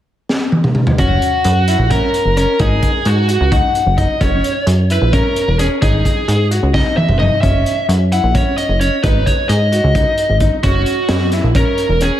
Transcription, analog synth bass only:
0.98 1.20 F#1 medium
1.45 1.77 F#2 medium
1.79 2.00 A#1 medium
2.25 2.46 F#1 medium
2.60 2.81 G#1 medium
3.06 3.38 G#2 medium
3.41 3.62 C#2 medium
3.86 4.08 F#1 medium
4.21 4.42 F#1 medium
4.67 4.99 F#2 medium
5.02 5.23 A#1 medium
5.48 5.69 E1 medium
5.82 6.03 G#1 medium
6.28 6.60 G#2 medium
6.63 6.84 C#2 medium
7.09 7.30 F#1 medium
7.43 7.64 F#1 medium
7.89 8.20 F#2 medium
8.24 8.44 A#1 medium
8.69 8.90 F#1 medium
9.04 9.25 G#1 medium
9.49 9.81 G#2 medium
9.84 10.05 C#2 medium
10.30 10.50 G#1 medium
10.64 10.85 F#1 medium
11.09 11.41 F#2 medium
11.44 11.65 A#1 medium
11.89 12.10 E1 medium

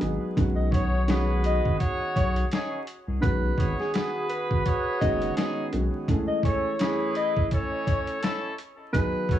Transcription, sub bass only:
0.02 0.18 G#1 medium
0.37 1.60 B1 loud
1.65 1.77 G#1 loud
2.16 2.44 B1 medium
3.08 3.20 C2 medium
3.23 3.51 B1 loud
3.58 3.74 G#1 loud
4.51 4.63 G#1 medium
5.02 5.30 F#1 medium
5.73 5.89 B1 medium

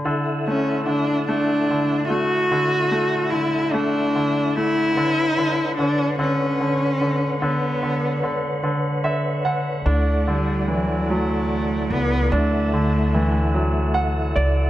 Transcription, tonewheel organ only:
0.05 4.92 E4 medium
0.05 4.92 A4 soft
0.05 4.93 E5 soft
0.05 14.69 F#5 medium
4.95 9.82 D3 medium
4.95 9.82 B4 soft
4.95 9.82 C#5 medium
9.86 14.69 E4 medium
9.86 14.69 A4 soft
9.86 12.29 D5 soft
12.33 14.69 E5 soft

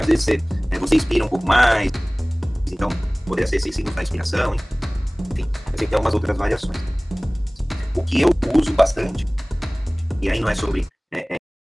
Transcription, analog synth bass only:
0.00 0.20 E1 loud
0.27 0.56 E2 medium
0.63 0.78 E1 loud
0.87 1.13 E1 medium
1.11 1.19 E2 medium
1.47 1.76 E1 loud
1.83 2.12 E1 loud
2.19 2.48 E2 medium
2.55 2.70 E1 loud
2.79 2.94 E1 medium
3.03 3.32 E1 loud
3.39 3.68 E1 loud
3.75 4.04 E1 loud
4.11 4.40 E2 medium
4.47 4.62 E1 loud
4.71 4.86 E1 medium
4.95 5.24 E1 loud
5.31 5.60 E1 loud
5.67 5.96 E1 loud
6.03 6.32 E2 medium
6.39 6.54 E1 loud
6.63 6.79 E1 medium
6.87 7.16 E1 loud
7.23 7.52 E1 loud
7.59 7.88 E1 loud
7.95 8.24 E2 medium
8.31 8.46 E1 loud
8.55 8.70 E1 medium
8.79 9.08 E1 medium
9.15 9.44 E1 loud
9.51 9.80 E1 loud
9.87 10.16 E2 medium
10.23 10.38 E1 loud
10.47 10.62 E1 medium
10.71 10.90 E1 loud

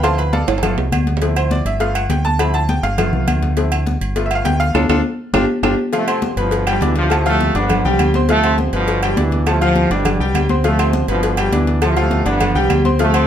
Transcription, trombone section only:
5.95 6.49 C3 medium
5.95 6.38 F3 medium
5.95 6.21 A3 medium
6.39 6.93 B2 medium
6.39 6.93 D3 medium
6.39 6.66 F3 medium
6.69 6.75 F3 medium
6.83 6.96 E3 medium
6.98 7.52 A2 medium
6.98 7.27 C3 medium
6.98 7.24 F3 loud
7.28 7.68 C3 medium
7.28 7.56 F3 medium
7.28 7.54 A3 loud
7.57 8.11 D3 medium
7.57 8.11 F3 medium
7.57 7.97 B3 loud
8.30 8.85 C3 medium
8.30 8.73 F3 medium
8.30 8.57 A3 loud
8.74 9.18 B2 medium
8.74 9.29 D3 medium
8.74 9.01 F3 loud
9.04 9.10 F3 medium
9.19 9.46 B2 medium
9.19 9.45 E3 medium
9.48 9.63 A2 medium
9.48 9.63 C3 medium
9.48 9.61 F3 medium
9.63 10.04 A2 medium
9.63 10.04 C3 medium
9.63 9.89 F3 loud
9.92 10.46 B2 medium
9.92 10.47 D3 medium
9.92 10.32 G3 medium
10.65 11.20 C3 medium
10.65 11.09 F3 medium
10.65 10.92 A3 loud
11.10 11.53 B2 medium
11.10 11.64 D3 medium
11.10 11.37 F3 medium
11.39 11.52 F3 medium
11.54 11.81 B2 medium
11.54 11.80 E3 medium
11.83 12.38 A2 medium
11.83 11.97 C3 medium
11.83 11.96 F3 loud
11.98 12.39 C3 medium
11.98 12.26 F3 medium
11.98 12.27 A3 loud
12.27 12.82 D3 medium
12.27 12.82 F3 medium
12.27 12.68 B3 loud
13.01 13.27 C3 medium
13.01 13.27 F3 medium
13.01 13.27 A3 loud

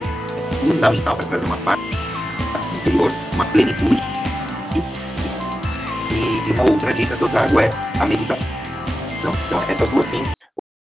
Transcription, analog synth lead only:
0.01 1.43 B4 loud
1.69 1.93 C6 loud
1.91 2.16 E6 loud
2.15 2.63 C6 loud
2.61 2.84 B5 loud
2.85 3.07 A5 loud
3.08 3.56 A5 medium
3.55 4.48 G5 medium
5.40 5.50 C6 loud
5.65 5.88 E6 loud
5.86 6.34 C6 loud
6.33 6.57 B5 loud
6.56 6.78 A5 medium
6.78 7.27 A5 loud
7.26 8.18 G5 medium
9.11 9.32 C6 loud
9.34 9.58 E6 loud
9.57 10.05 C6 loud
10.04 10.29 B5 medium
10.27 10.34 A5 loud

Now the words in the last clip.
fundamental para trazer uma paz interior, uma plenitude. E, uma outra dica que eu trago é a meditação. Então, essas duas sim,